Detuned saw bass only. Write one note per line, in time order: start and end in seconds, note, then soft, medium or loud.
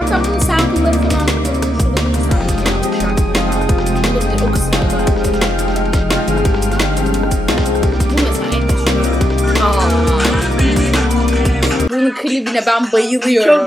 0.00 0.67 C2 medium
0.76 1.81 D2 loud
1.80 1.90 A#1 loud
1.89 2.30 D2 medium
2.31 2.82 F1 loud
3.00 3.68 F1 medium
3.69 4.32 F1 loud
4.30 4.54 G#1 medium
4.55 6.18 F1 medium
6.28 7.33 G1 loud
7.31 7.50 F1 loud
7.48 7.82 C2 medium
7.83 8.33 C2 loud
8.52 9.20 C2 medium
9.21 9.84 C2 loud
9.82 10.06 D#2 medium
10.07 11.70 C2 medium
11.80 11.88 D2 loud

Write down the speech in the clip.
Hatta bunun sample'ları falan kullanılmış olabilir sanki ya bu şarkının sample'ı. Olabilir. O kısmı özellikle zaten. Bu mesela en meşhurlardan. Aa. Bunun klibine ben bayılıyorum.